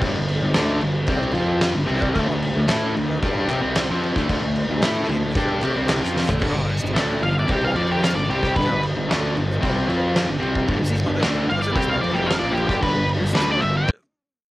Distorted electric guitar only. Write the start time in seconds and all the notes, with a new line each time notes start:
0.02 G2 D3
0.17 G2 D3
0.43 G2 D3
0.54 D3 A3 D4
0.81 G2 D3
1.08 C3 G3 C4
1.33 F3 C4 F4
1.73 G2 D3
1.86 C3 G3 C4
2.14 D3 A3
2.27 D3 A3
2.55 D3 A3
2.68 A3 E4 A4
2.94 D3 A3
3.22 G3 D4 G4
3.49 C4 G4
3.61 C3 G3 C4
3.90 F3 C4 F4
4.17 D3 A3
4.29 D3 A3
4.42 D3 A3
4.70 D3 A3
4.83 A3 E4 A4
5.10 D3 A3
5.36 G3 D4 G4
5.63 C4 G4
5.76 C3 G3 C4
6.02 F3 C4 F4
6.29 D3 A3
6.42 G2 D3
6.55 G2 D3
6.83 G2 D3
6.93 D3 A3 D4
7.20 G2 D3
7.47 C3 G3 C4
7.75 F3 C4 F4
8.15 G2 D3
8.29 C3 G3 C4
8.58 G2 D3
8.70 G2 D3
8.96 G2 D3
9.08 D3 A3 D4
9.34 G2 D3
9.60 C3 G3 C4
9.88 F3 C4 F4
10.27 G2 D3
10.39 C3 G3 C4
10.66 G2 D3
10.78 G2 D3
11.06 G2 D3
11.20 D3 A3 D4
11.47 G2 D3
11.72 C3 G3 C4
11.99 F3 C4
12.11 F2 C3 F3
12.40 A#2 F3 A#3
12.67 G2 D3
12.81 G2 D3
12.94 G2 D3
13.20 G2 D3
13.33 D3 A3 D4
13.61 G2 D3